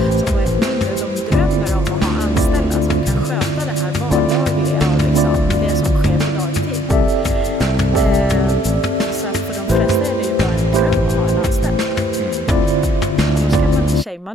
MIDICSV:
0, 0, Header, 1, 4, 480
1, 0, Start_track
1, 0, Tempo, 697674
1, 910, Time_signature, 4, 2, 24, 8
1, 9660, End_track
2, 0, Start_track
2, 0, Title_t, "Tine electric piano"
2, 0, Program_c, 0, 4
2, 0, Control_c, 0, 64, 127
2, 0, Note_on_c, 0, 57, 85
2, 0, Note_on_c, 0, 64, 81
2, 0, Note_on_c, 0, 67, 85
2, 0, Note_on_c, 0, 71, 83
2, 0, Note_on_c, 0, 72, 99
2, 876, Note_off_c, 0, 57, 0
2, 880, Note_off_c, 0, 64, 0
2, 883, Note_off_c, 0, 67, 0
2, 887, Note_off_c, 0, 71, 0
2, 889, Note_off_c, 0, 72, 0
2, 898, Note_on_c, 0, 50, 98
2, 903, Note_on_c, 0, 60, 93
2, 910, Note_on_c, 0, 64, 89
2, 917, Note_on_c, 0, 65, 90
2, 920, Control_c, 0, 64, 0
2, 922, Note_on_c, 0, 74, 111
2, 1056, Control_c, 0, 64, 127
2, 1597, Note_off_c, 0, 50, 0
2, 1600, Note_off_c, 0, 60, 0
2, 1603, Note_off_c, 0, 64, 0
2, 1607, Note_off_c, 0, 65, 0
2, 1609, Note_off_c, 0, 74, 0
2, 1618, Note_on_c, 0, 50, 84
2, 1624, Note_on_c, 0, 60, 82
2, 1630, Note_on_c, 0, 64, 84
2, 1638, Note_on_c, 0, 65, 82
2, 1642, Note_on_c, 0, 74, 99
2, 2797, Note_off_c, 0, 50, 0
2, 2800, Note_off_c, 0, 60, 0
2, 2803, Note_off_c, 0, 64, 0
2, 2807, Note_off_c, 0, 65, 0
2, 2809, Note_off_c, 0, 74, 0
2, 2814, Note_on_c, 0, 50, 102
2, 2821, Note_on_c, 0, 60, 87
2, 2827, Note_on_c, 0, 64, 93
2, 2833, Note_on_c, 0, 65, 88
2, 2839, Note_on_c, 0, 74, 106
2, 3515, Note_off_c, 0, 50, 0
2, 3519, Note_off_c, 0, 60, 0
2, 3522, Note_off_c, 0, 64, 0
2, 3525, Note_off_c, 0, 65, 0
2, 3528, Note_off_c, 0, 74, 0
2, 3537, Note_on_c, 0, 50, 89
2, 3543, Note_on_c, 0, 60, 78
2, 3550, Note_on_c, 0, 64, 78
2, 3555, Note_on_c, 0, 65, 77
2, 3562, Note_on_c, 0, 74, 103
2, 4717, Note_off_c, 0, 50, 0
2, 4720, Note_off_c, 0, 60, 0
2, 4723, Note_off_c, 0, 64, 0
2, 4726, Note_off_c, 0, 65, 0
2, 4729, Note_off_c, 0, 74, 0
2, 4740, Note_on_c, 0, 60, 94
2, 4745, Note_on_c, 0, 67, 88
2, 4752, Note_on_c, 0, 69, 91
2, 4758, Control_c, 0, 64, 0
2, 4759, Note_on_c, 0, 74, 92
2, 4765, Note_on_c, 0, 76, 104
2, 4874, Control_c, 0, 64, 127
2, 5438, Note_off_c, 0, 60, 0
2, 5441, Note_off_c, 0, 67, 0
2, 5444, Note_off_c, 0, 69, 0
2, 5448, Note_off_c, 0, 74, 0
2, 5451, Note_off_c, 0, 76, 0
2, 5459, Note_on_c, 0, 60, 87
2, 5467, Note_on_c, 0, 67, 81
2, 5473, Note_on_c, 0, 69, 80
2, 5479, Note_on_c, 0, 74, 82
2, 5486, Note_on_c, 0, 76, 94
2, 6411, Note_off_c, 0, 60, 0
2, 6415, Note_off_c, 0, 67, 0
2, 6418, Note_off_c, 0, 69, 0
2, 6421, Note_off_c, 0, 74, 0
2, 6425, Note_off_c, 0, 76, 0
2, 6439, Control_c, 0, 64, 0
2, 6568, Control_c, 0, 64, 127
2, 6659, Note_on_c, 0, 57, 104
2, 6666, Note_on_c, 0, 64, 89
2, 6672, Note_on_c, 0, 67, 87
2, 6679, Note_on_c, 0, 71, 90
2, 6684, Note_on_c, 0, 72, 110
2, 7358, Note_off_c, 0, 57, 0
2, 7361, Note_off_c, 0, 64, 0
2, 7364, Note_off_c, 0, 67, 0
2, 7368, Note_off_c, 0, 71, 0
2, 7370, Note_off_c, 0, 72, 0
2, 7380, Note_on_c, 0, 57, 88
2, 7386, Note_on_c, 0, 64, 81
2, 7393, Note_on_c, 0, 67, 85
2, 7398, Note_on_c, 0, 71, 81
2, 7405, Note_on_c, 0, 72, 105
2, 8558, Note_off_c, 0, 57, 0
2, 8561, Note_off_c, 0, 64, 0
2, 8565, Note_off_c, 0, 67, 0
2, 8567, Note_off_c, 0, 71, 0
2, 8571, Note_off_c, 0, 72, 0
2, 8580, Note_on_c, 0, 50, 98
2, 8586, Note_on_c, 0, 60, 93
2, 8591, Note_on_c, 0, 64, 93
2, 8598, Note_on_c, 0, 65, 94
2, 8599, Control_c, 0, 64, 0
2, 8606, Note_on_c, 0, 74, 105
2, 8720, Control_c, 0, 64, 127
2, 9278, Note_off_c, 0, 50, 0
2, 9281, Note_off_c, 0, 60, 0
2, 9284, Note_off_c, 0, 64, 0
2, 9287, Note_off_c, 0, 65, 0
2, 9291, Note_off_c, 0, 74, 0
2, 9296, Note_on_c, 0, 50, 86
2, 9303, Note_on_c, 0, 60, 86
2, 9310, Note_on_c, 0, 64, 81
2, 9318, Note_on_c, 0, 65, 85
2, 9324, Note_on_c, 0, 74, 103
2, 9660, Note_off_c, 0, 50, 0
2, 9660, Note_off_c, 0, 60, 0
2, 9660, Note_off_c, 0, 64, 0
2, 9660, Note_off_c, 0, 65, 0
2, 9660, Note_off_c, 0, 74, 0
2, 9660, End_track
3, 0, Start_track
3, 0, Title_t, "Fingered electric bass"
3, 0, Program_c, 1, 33
3, 0, Note_on_c, 1, 33, 106
3, 133, Note_off_c, 1, 33, 0
3, 317, Note_on_c, 1, 33, 99
3, 394, Note_off_c, 1, 33, 0
3, 910, Note_on_c, 1, 38, 100
3, 997, Note_off_c, 1, 38, 0
3, 1389, Note_on_c, 1, 38, 105
3, 2053, Note_off_c, 1, 38, 0
3, 2110, Note_on_c, 1, 36, 87
3, 2197, Note_off_c, 1, 36, 0
3, 2829, Note_on_c, 1, 38, 100
3, 2917, Note_off_c, 1, 38, 0
3, 3310, Note_on_c, 1, 38, 109
3, 3973, Note_off_c, 1, 38, 0
3, 4159, Note_on_c, 1, 38, 95
3, 4235, Note_off_c, 1, 38, 0
3, 4750, Note_on_c, 1, 36, 100
3, 4837, Note_off_c, 1, 36, 0
3, 5231, Note_on_c, 1, 36, 104
3, 5894, Note_off_c, 1, 36, 0
3, 5953, Note_on_c, 1, 33, 84
3, 6039, Note_off_c, 1, 33, 0
3, 6671, Note_on_c, 1, 33, 100
3, 6758, Note_off_c, 1, 33, 0
3, 7151, Note_on_c, 1, 33, 106
3, 7813, Note_off_c, 1, 33, 0
3, 7999, Note_on_c, 1, 33, 106
3, 8075, Note_off_c, 1, 33, 0
3, 8590, Note_on_c, 1, 38, 99
3, 8677, Note_off_c, 1, 38, 0
3, 9070, Note_on_c, 1, 38, 111
3, 9660, Note_off_c, 1, 38, 0
3, 9660, End_track
4, 0, Start_track
4, 0, Title_t, "Drums"
4, 78, Note_on_c, 9, 82, 42
4, 147, Note_off_c, 9, 82, 0
4, 185, Note_on_c, 9, 45, 74
4, 187, Note_on_c, 9, 82, 79
4, 190, Note_on_c, 9, 36, 101
4, 253, Note_off_c, 9, 45, 0
4, 256, Note_off_c, 9, 82, 0
4, 258, Note_off_c, 9, 36, 0
4, 320, Note_on_c, 9, 82, 48
4, 389, Note_off_c, 9, 82, 0
4, 425, Note_on_c, 9, 38, 97
4, 429, Note_on_c, 9, 82, 68
4, 494, Note_off_c, 9, 38, 0
4, 498, Note_off_c, 9, 82, 0
4, 555, Note_on_c, 9, 45, 67
4, 561, Note_on_c, 9, 82, 40
4, 624, Note_off_c, 9, 45, 0
4, 629, Note_off_c, 9, 82, 0
4, 668, Note_on_c, 9, 82, 77
4, 737, Note_off_c, 9, 82, 0
4, 802, Note_on_c, 9, 82, 49
4, 871, Note_off_c, 9, 82, 0
4, 908, Note_on_c, 9, 45, 80
4, 909, Note_on_c, 9, 36, 116
4, 910, Note_on_c, 9, 82, 58
4, 976, Note_off_c, 9, 45, 0
4, 978, Note_off_c, 9, 36, 0
4, 979, Note_off_c, 9, 82, 0
4, 1036, Note_on_c, 9, 82, 41
4, 1105, Note_off_c, 9, 82, 0
4, 1147, Note_on_c, 9, 82, 91
4, 1149, Note_on_c, 9, 36, 65
4, 1216, Note_off_c, 9, 82, 0
4, 1218, Note_off_c, 9, 36, 0
4, 1277, Note_on_c, 9, 82, 55
4, 1284, Note_on_c, 9, 45, 72
4, 1346, Note_off_c, 9, 82, 0
4, 1353, Note_off_c, 9, 45, 0
4, 1386, Note_on_c, 9, 38, 104
4, 1390, Note_on_c, 9, 82, 67
4, 1455, Note_off_c, 9, 38, 0
4, 1459, Note_off_c, 9, 82, 0
4, 1517, Note_on_c, 9, 82, 43
4, 1586, Note_off_c, 9, 82, 0
4, 1628, Note_on_c, 9, 45, 72
4, 1630, Note_on_c, 9, 36, 118
4, 1630, Note_on_c, 9, 82, 88
4, 1697, Note_off_c, 9, 45, 0
4, 1698, Note_off_c, 9, 36, 0
4, 1699, Note_off_c, 9, 82, 0
4, 1751, Note_on_c, 9, 82, 50
4, 1820, Note_off_c, 9, 82, 0
4, 1867, Note_on_c, 9, 82, 69
4, 1936, Note_off_c, 9, 82, 0
4, 1996, Note_on_c, 9, 45, 79
4, 2000, Note_on_c, 9, 82, 43
4, 2065, Note_off_c, 9, 45, 0
4, 2068, Note_off_c, 9, 82, 0
4, 2109, Note_on_c, 9, 82, 97
4, 2178, Note_off_c, 9, 82, 0
4, 2236, Note_on_c, 9, 82, 52
4, 2305, Note_off_c, 9, 82, 0
4, 2346, Note_on_c, 9, 45, 69
4, 2348, Note_on_c, 9, 38, 108
4, 2351, Note_on_c, 9, 82, 66
4, 2415, Note_off_c, 9, 45, 0
4, 2417, Note_off_c, 9, 38, 0
4, 2420, Note_off_c, 9, 82, 0
4, 2476, Note_on_c, 9, 82, 40
4, 2545, Note_off_c, 9, 82, 0
4, 2591, Note_on_c, 9, 82, 84
4, 2660, Note_off_c, 9, 82, 0
4, 2714, Note_on_c, 9, 82, 55
4, 2715, Note_on_c, 9, 45, 81
4, 2783, Note_off_c, 9, 82, 0
4, 2784, Note_off_c, 9, 45, 0
4, 2831, Note_on_c, 9, 82, 59
4, 2900, Note_off_c, 9, 82, 0
4, 2952, Note_on_c, 9, 82, 39
4, 2959, Note_on_c, 9, 38, 32
4, 3020, Note_off_c, 9, 82, 0
4, 3027, Note_off_c, 9, 38, 0
4, 3070, Note_on_c, 9, 45, 81
4, 3072, Note_on_c, 9, 82, 91
4, 3139, Note_off_c, 9, 45, 0
4, 3141, Note_off_c, 9, 82, 0
4, 3201, Note_on_c, 9, 82, 48
4, 3270, Note_off_c, 9, 82, 0
4, 3308, Note_on_c, 9, 38, 95
4, 3309, Note_on_c, 9, 82, 56
4, 3377, Note_off_c, 9, 38, 0
4, 3378, Note_off_c, 9, 82, 0
4, 3434, Note_on_c, 9, 45, 72
4, 3436, Note_on_c, 9, 82, 43
4, 3503, Note_off_c, 9, 45, 0
4, 3505, Note_off_c, 9, 82, 0
4, 3550, Note_on_c, 9, 82, 93
4, 3619, Note_off_c, 9, 82, 0
4, 3678, Note_on_c, 9, 36, 64
4, 3679, Note_on_c, 9, 82, 51
4, 3747, Note_off_c, 9, 36, 0
4, 3747, Note_off_c, 9, 82, 0
4, 3786, Note_on_c, 9, 45, 82
4, 3789, Note_on_c, 9, 82, 66
4, 3855, Note_off_c, 9, 45, 0
4, 3858, Note_off_c, 9, 82, 0
4, 3914, Note_on_c, 9, 82, 45
4, 3983, Note_off_c, 9, 82, 0
4, 4023, Note_on_c, 9, 82, 91
4, 4030, Note_on_c, 9, 36, 99
4, 4092, Note_off_c, 9, 82, 0
4, 4098, Note_off_c, 9, 36, 0
4, 4156, Note_on_c, 9, 45, 71
4, 4157, Note_on_c, 9, 82, 48
4, 4224, Note_off_c, 9, 45, 0
4, 4226, Note_off_c, 9, 82, 0
4, 4267, Note_on_c, 9, 82, 62
4, 4268, Note_on_c, 9, 38, 95
4, 4336, Note_off_c, 9, 82, 0
4, 4337, Note_off_c, 9, 38, 0
4, 4399, Note_on_c, 9, 82, 41
4, 4468, Note_off_c, 9, 82, 0
4, 4504, Note_on_c, 9, 82, 82
4, 4513, Note_on_c, 9, 45, 80
4, 4573, Note_off_c, 9, 82, 0
4, 4582, Note_off_c, 9, 45, 0
4, 4638, Note_on_c, 9, 82, 53
4, 4706, Note_off_c, 9, 82, 0
4, 4750, Note_on_c, 9, 36, 122
4, 4750, Note_on_c, 9, 82, 60
4, 4819, Note_off_c, 9, 36, 0
4, 4819, Note_off_c, 9, 82, 0
4, 4874, Note_on_c, 9, 82, 43
4, 4943, Note_off_c, 9, 82, 0
4, 4990, Note_on_c, 9, 45, 75
4, 4990, Note_on_c, 9, 82, 87
4, 4991, Note_on_c, 9, 36, 64
4, 5058, Note_off_c, 9, 45, 0
4, 5059, Note_off_c, 9, 36, 0
4, 5059, Note_off_c, 9, 82, 0
4, 5122, Note_on_c, 9, 82, 53
4, 5191, Note_off_c, 9, 82, 0
4, 5234, Note_on_c, 9, 38, 85
4, 5234, Note_on_c, 9, 82, 60
4, 5303, Note_off_c, 9, 38, 0
4, 5303, Note_off_c, 9, 82, 0
4, 5360, Note_on_c, 9, 82, 37
4, 5361, Note_on_c, 9, 45, 80
4, 5429, Note_off_c, 9, 82, 0
4, 5430, Note_off_c, 9, 45, 0
4, 5471, Note_on_c, 9, 36, 109
4, 5479, Note_on_c, 9, 82, 82
4, 5540, Note_off_c, 9, 36, 0
4, 5547, Note_off_c, 9, 82, 0
4, 5599, Note_on_c, 9, 82, 52
4, 5668, Note_off_c, 9, 82, 0
4, 5710, Note_on_c, 9, 82, 54
4, 5713, Note_on_c, 9, 45, 77
4, 5779, Note_off_c, 9, 82, 0
4, 5782, Note_off_c, 9, 45, 0
4, 5839, Note_on_c, 9, 82, 42
4, 5908, Note_off_c, 9, 82, 0
4, 5949, Note_on_c, 9, 82, 92
4, 6018, Note_off_c, 9, 82, 0
4, 6079, Note_on_c, 9, 45, 68
4, 6080, Note_on_c, 9, 82, 47
4, 6148, Note_off_c, 9, 45, 0
4, 6149, Note_off_c, 9, 82, 0
4, 6192, Note_on_c, 9, 38, 95
4, 6196, Note_on_c, 9, 82, 66
4, 6261, Note_off_c, 9, 38, 0
4, 6265, Note_off_c, 9, 82, 0
4, 6322, Note_on_c, 9, 82, 38
4, 6391, Note_off_c, 9, 82, 0
4, 6430, Note_on_c, 9, 45, 74
4, 6430, Note_on_c, 9, 82, 92
4, 6498, Note_off_c, 9, 45, 0
4, 6499, Note_off_c, 9, 82, 0
4, 6558, Note_on_c, 9, 82, 46
4, 6627, Note_off_c, 9, 82, 0
4, 6669, Note_on_c, 9, 82, 51
4, 6738, Note_off_c, 9, 82, 0
4, 6802, Note_on_c, 9, 82, 39
4, 6806, Note_on_c, 9, 45, 83
4, 6807, Note_on_c, 9, 38, 33
4, 6870, Note_off_c, 9, 82, 0
4, 6875, Note_off_c, 9, 45, 0
4, 6876, Note_off_c, 9, 38, 0
4, 6912, Note_on_c, 9, 82, 90
4, 6981, Note_off_c, 9, 82, 0
4, 7040, Note_on_c, 9, 82, 52
4, 7109, Note_off_c, 9, 82, 0
4, 7150, Note_on_c, 9, 38, 94
4, 7152, Note_on_c, 9, 45, 75
4, 7152, Note_on_c, 9, 82, 55
4, 7219, Note_off_c, 9, 38, 0
4, 7221, Note_off_c, 9, 45, 0
4, 7221, Note_off_c, 9, 82, 0
4, 7277, Note_on_c, 9, 82, 36
4, 7346, Note_off_c, 9, 82, 0
4, 7393, Note_on_c, 9, 82, 76
4, 7462, Note_off_c, 9, 82, 0
4, 7516, Note_on_c, 9, 45, 82
4, 7518, Note_on_c, 9, 36, 61
4, 7519, Note_on_c, 9, 82, 51
4, 7585, Note_off_c, 9, 45, 0
4, 7587, Note_off_c, 9, 36, 0
4, 7587, Note_off_c, 9, 82, 0
4, 7633, Note_on_c, 9, 82, 59
4, 7702, Note_off_c, 9, 82, 0
4, 7762, Note_on_c, 9, 82, 37
4, 7831, Note_off_c, 9, 82, 0
4, 7870, Note_on_c, 9, 36, 99
4, 7872, Note_on_c, 9, 45, 73
4, 7872, Note_on_c, 9, 82, 100
4, 7939, Note_off_c, 9, 36, 0
4, 7941, Note_off_c, 9, 45, 0
4, 7941, Note_off_c, 9, 82, 0
4, 8000, Note_on_c, 9, 82, 47
4, 8069, Note_off_c, 9, 82, 0
4, 8110, Note_on_c, 9, 38, 97
4, 8116, Note_on_c, 9, 82, 58
4, 8179, Note_off_c, 9, 38, 0
4, 8185, Note_off_c, 9, 82, 0
4, 8237, Note_on_c, 9, 45, 76
4, 8239, Note_on_c, 9, 82, 42
4, 8306, Note_off_c, 9, 45, 0
4, 8307, Note_off_c, 9, 82, 0
4, 8349, Note_on_c, 9, 82, 74
4, 8418, Note_off_c, 9, 82, 0
4, 8482, Note_on_c, 9, 82, 55
4, 8551, Note_off_c, 9, 82, 0
4, 8590, Note_on_c, 9, 36, 106
4, 8590, Note_on_c, 9, 82, 55
4, 8591, Note_on_c, 9, 45, 90
4, 8659, Note_off_c, 9, 36, 0
4, 8659, Note_off_c, 9, 45, 0
4, 8659, Note_off_c, 9, 82, 0
4, 8721, Note_on_c, 9, 82, 40
4, 8790, Note_off_c, 9, 82, 0
4, 8830, Note_on_c, 9, 36, 65
4, 8831, Note_on_c, 9, 82, 90
4, 8899, Note_off_c, 9, 36, 0
4, 8899, Note_off_c, 9, 82, 0
4, 8957, Note_on_c, 9, 45, 86
4, 8961, Note_on_c, 9, 82, 46
4, 9026, Note_off_c, 9, 45, 0
4, 9029, Note_off_c, 9, 82, 0
4, 9073, Note_on_c, 9, 38, 93
4, 9074, Note_on_c, 9, 82, 60
4, 9142, Note_off_c, 9, 38, 0
4, 9143, Note_off_c, 9, 82, 0
4, 9197, Note_on_c, 9, 82, 36
4, 9265, Note_off_c, 9, 82, 0
4, 9310, Note_on_c, 9, 36, 106
4, 9310, Note_on_c, 9, 45, 78
4, 9312, Note_on_c, 9, 82, 80
4, 9379, Note_off_c, 9, 36, 0
4, 9379, Note_off_c, 9, 45, 0
4, 9381, Note_off_c, 9, 82, 0
4, 9442, Note_on_c, 9, 82, 48
4, 9511, Note_off_c, 9, 82, 0
4, 9551, Note_on_c, 9, 82, 62
4, 9620, Note_off_c, 9, 82, 0
4, 9660, End_track
0, 0, End_of_file